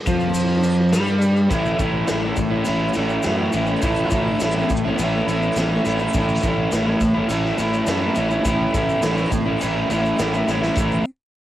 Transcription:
0.06 F2 F3, kick, crash, shaker
0.20 shaker
0.34 crash, shaker
0.63 crash, shaker
0.93 G2 G3, snare, crash, shaker
1.07 shaker
1.22 crash, shaker
1.37 shaker
1.49 A1 A2 E3 A3 C#4, kick, ride, shaker
1.54 E4
1.65 shaker
1.77 A1 E3 A3 C#4, kick, ride, shaker
1.82 E4
2.07 A2 E3 A3, snare, ride, shaker
2.11 A1 C#4 E4
2.23 C#4 E4
2.28 A3
2.36 A1, muted overdriven electric guitar stroke, kick, ride, shaker
2.51 C#4 E4
2.56 A3
2.65 E3 A3 C#4, ride, shaker
2.69 A1 E4
2.93 A1 E3 A3, ride, shaker
2.98 C#4 E4
3.09 shaker
3.22 F#2 A2 E3 A3, snare, ride, shaker
3.26 C#4 E4
3.37 C#4 E4
3.42 A3
3.51 A1 E3 A3 C#4, ride, shaker
3.56 E4
3.66 C#4 E4, shaker
3.72 A3
3.82 A1 A2 E3 A3 C#4, kick, ride, shaker
3.87 E4
3.96 shaker
4.10 A1 E3 A3, kick, ride, shaker
4.15 C#4 E4
4.40 A1 A2 E3 A3 C#4, snare, ride, shaker
4.45 E4
4.56 C#4 E4
4.60 A3
4.69 A1, muted overdriven electric guitar stroke, kick, ride, shaker
4.85 C#4 E4
4.90 A3
4.98 A1 E3 A3, ride, shaker
5.02 C#4 E4
5.26 A1 E3 A3 C#4, ride, shaker
5.31 E4
5.42 shaker
5.56 A1 A2 E3 A3 C#4, snare, ride, shaker
5.61 E4
5.70 C#4 E4
5.75 A3
5.85 A1 E3 A3 C#4, ride, shaker
5.90 E4
5.99 C#4 E4, shaker
6.05 A3
6.13 A1 A2 E3 A3, kick, ride, shaker
6.18 C#4 E4
6.28 shaker
6.43 A1 E3 A3, kick, ride, shaker
6.47 C#4 E4
6.71 A1 A2 E3 A3, snare, ride, shaker
6.76 C#4 E4
6.86 C#4 E4
6.91 A3
7.00 A1, muted overdriven electric guitar stroke, kick, snare, ride, shaker
7.15 C#4 E4
7.20 A3
7.28 A1 E3 A3 C#4, ride, shaker
7.33 E4
7.45 snare
7.57 A1 E3 A3 C#4, ride, shaker
7.62 E4
7.74 shaker
7.86 F#2 A2 E3 A3 C#4, snare, ride, shaker
7.91 E4
8.01 C#4 E4
8.05 A3
8.15 A1 E3 A3 C#4, ride, shaker
8.21 E4
8.29 C#4 E4, shaker
8.34 A3
8.43 A1 A2 E3 A3, kick, ride, shaker
8.47 C#4 E4
8.73 A1 E3 A3 C#4, kick, ride, shaker
8.78 E4
8.89 shaker
9.01 A1 A2 E3 A3, snare, ride, shaker
9.06 C#4 E4
9.15 C#4 E4, shaker
9.21 A3
9.31 A1, muted overdriven electric guitar stroke, kick, ride, shaker
9.45 C#4 E4
9.50 A3
9.60 A1 E3 A3 C#4, ride, shaker
9.64 E4
9.88 A1 E3 A3 C#4, ride, shaker
9.94 E4
10.05 shaker
10.18 A1 A2 E3 A3 C#4, snare, ride, shaker
10.22 E4
10.33 C#4 E4, shaker
10.38 A3
10.46 A1 E3 A3 C#4, snare, shaker
10.51 E4
10.61 C#4 E4, snare, shaker
10.66 A3
10.75 A1 A2 E3 A3 C#4, kick, ride, shaker
10.80 E4
10.91 shaker

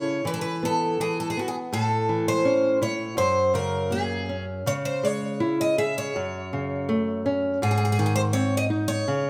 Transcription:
Already playing: C#3 E4 C#5
0.25 E3 B4
0.34 A4
0.41 B4
0.63 B3 A4
1.00 E3 G#4
1.20 A4
1.30 G#4
1.37 B3 F#4
1.48 G#4
1.73 A2 A4
2.09 E3
2.28 C5
2.45 C#4
2.82 E4 C#5
3.17 F#2 C5
3.54 C#3 A#4
3.91 A#3 G#4
4.29 C#4
4.66 C#3 C#5
4.85 C5
5.03 G#3 C#5
5.40 E4
5.61 D#5
5.78 G#4 E5
5.98 C#5
6.16 F#2
6.53 C#3
6.89 A3
7.26 C#4
7.62 G#2 G#4
7.71 G#4
7.78 G#4
7.85 G#4
7.92 G#4
7.99 D#3 G#4
8.06 G#4
8.16 C5
8.33 C4 C#5
8.57 D#5
8.70 D#4
8.88 C#5
9.08 C#3

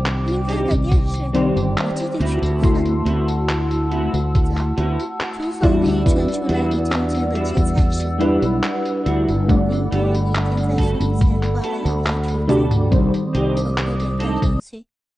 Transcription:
Already playing: C2 D#3 G3 C4 C5 D5 G5 D6
0.06 clap, closed hi-hat, tambourine
0.28 closed hi-hat, tambourine
0.48 C4 D4 D#4 G4, closed hi-hat
0.71 C2, kick, closed hi-hat, tambourine
0.92 kick, closed hi-hat, tambourine
1.14 closed hi-hat, tambourine
1.34 D#3 G3 C4 D4 D#4 G4 C5 D5, closed hi-hat
1.57 G1, closed hi-hat, tambourine
1.78 clap, closed hi-hat, tambourine
2.00 closed hi-hat, tambourine
2.19 D2 B3 C4 E4 F#4 F#5 A5 E6, closed hi-hat
2.42 D2, closed hi-hat, tambourine
2.62 A3 E4 F#4 C6, kick, closed hi-hat, tambourine
2.85 closed hi-hat, tambourine
3.05 D2 B3 C4 E4 F#4, closed hi-hat
3.28 closed hi-hat, tambourine
3.49 clap, closed hi-hat, tambourine
3.71 closed hi-hat, tambourine
3.91 B3 C4 E4 F#4, closed hi-hat
4.13 D2, closed hi-hat, tambourine
4.35 kick, closed hi-hat, tambourine
4.57 clap, closed hi-hat, tambourine
4.76 D2 B3 C4 E4 F#4, closed hi-hat
5.00 closed hi-hat, tambourine
5.21 clap, closed hi-hat, tambourine
5.43 closed hi-hat, tambourine
5.62 E2 G3 D4 E4 F#4 D5 E6, kick, closed hi-hat
5.86 D2, closed hi-hat, tambourine
6.04 E2 G3 D4 E4 F#4 B4, kick, closed hi-hat, tambourine
6.29 closed hi-hat, tambourine
6.48 E2 G3 D4 E4 F#4, closed hi-hat
6.71 closed hi-hat, tambourine
6.92 clap, closed hi-hat, tambourine
7.14 closed hi-hat, tambourine
7.34 G3 D4 E4 F#4, closed hi-hat
7.57 E2, kick, closed hi-hat, tambourine
7.78 kick, closed hi-hat, tambourine
8.00 closed hi-hat, tambourine
8.18 G3 D4 E4 G4 B4 F#5, closed hi-hat
8.43 B1, closed hi-hat, tambourine
8.64 clap, closed hi-hat, tambourine
8.86 closed hi-hat, tambourine
9.05 D2 G3 D4 E4 F#4, closed hi-hat
9.29 G1, closed hi-hat, tambourine
9.48 G3 A3 D4 A4 D5 F#5 B5, kick, closed hi-hat, tambourine
9.72 closed hi-hat, tambourine
9.91 G1 A3 B3 F#4 G4, closed hi-hat
10.14 closed hi-hat, tambourine
10.35 clap, closed hi-hat, tambourine
10.57 closed hi-hat, tambourine
10.77 A3 B3 F#4 A4, kick, closed hi-hat
11.00 G1, closed hi-hat, tambourine
11.21 kick, closed hi-hat, tambourine
11.42 clap, closed hi-hat, tambourine
11.62 A3 B3 F#4 A4, closed hi-hat
11.85 D2, closed hi-hat, tambourine
12.06 clap, closed hi-hat, tambourine
12.28 closed hi-hat, tambourine
12.48 A3 B3 D4 F#4 G4 A4 D5, closed hi-hat, high tom
12.71 closed hi-hat, mid tom, tambourine
12.90 C2 D#3 G3 C4 C5 D5 D6 D#6, kick, closed hi-hat, tambourine
13.14 closed hi-hat, tambourine
13.33 C2 C4 D4 D#4 G4, closed hi-hat
13.57 closed hi-hat, tambourine
13.78 clap, closed hi-hat, tambourine
14.00 closed hi-hat, tambourine
14.19 C4 D4 D#4 A4, closed hi-hat
14.42 C2, kick, closed hi-hat, tambourine

